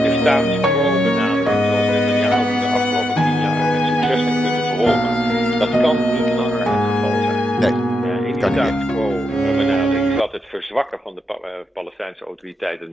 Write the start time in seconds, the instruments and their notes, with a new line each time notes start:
Already playing: felt piano D#2 A#2 C#4 A#4 D#5 F#5, violin D#5
0.00 cello C#4
0.20 cello A#3, felt piano A#4
0.42 cello F#3
0.63 cello D#3, felt piano C#4 C#5, violin C#5
0.84 cello F#3
1.04 cello A#3, felt piano A#4
1.27 cello C#4
1.46 felt piano G#2 D#5, cello B3, violin D#5
1.88 felt piano B4
2.31 felt piano B3 F#5, violin F#5
2.74 felt piano B4
3.16 felt piano D#3 G#5, cello B3, violin G#5
3.60 felt piano B4
4.02 felt piano B3 F#5, violin F#5
4.44 felt piano B4
4.86 felt piano B1 F5, cello A#3, violin F5
5.30 felt piano A#4
5.73 felt piano B2 D#5, cello A#3, violin D#5
6.19 felt piano A#4
6.66 felt piano G#2 G#5, cello A#3, violin G#5
7.13 felt piano A#4
7.57 felt piano B2
8.03 felt piano A#4
8.46 felt piano C#2, violin C#5
8.68 violin F5
8.89 felt piano F4, violin C#5
9.11 violin F5
9.31 felt piano G#2, cello C#4, violin C#5
9.54 violin F5
9.73 felt piano C#4, violin C#5
9.95 violin F5
10.15 felt piano G#2, cello F4, violin C#5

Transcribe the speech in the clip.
De status quo-benadering, zoals Netanyahu die de afgelopen tien jaar met succes heeft kunnen vervolgen, dat kan niet langer het geval zijn. Nee. Uh, in die status quo-benadering zat het verzwakken van de pa uh, Palestijnse autoriteiten in